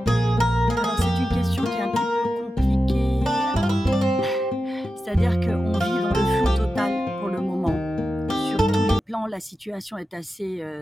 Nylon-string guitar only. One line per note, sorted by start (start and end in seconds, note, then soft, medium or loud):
0.07 0.36 A#3 medium
0.37 0.67 A#3 medium
0.68 0.98 A#3 medium
0.99 1.29 A#3 medium
1.31 1.61 A#3 medium
1.63 1.92 A#3 medium
1.93 2.24 A#3 medium
2.25 2.56 A#3 medium
2.57 3.20 C4 medium
2.90 3.21 G4 medium
3.21 3.53 C4 medium
3.54 3.85 G4 medium
3.85 4.17 C4 soft
4.19 4.50 G4 medium
4.51 4.83 C4 soft
4.84 5.15 G4 soft
5.17 5.79 F3 medium
5.48 5.79 C4 soft
5.80 6.11 F3 medium
6.11 6.42 C4 medium
6.43 6.74 F3 medium
6.75 7.05 C4 medium
7.07 7.36 F3 medium
7.37 7.66 C4 medium
7.67 8.99 D#3 medium
7.98 8.28 A#3 medium
8.28 8.58 C4 medium
8.59 8.89 D#4 medium
8.90 8.99 A#3 medium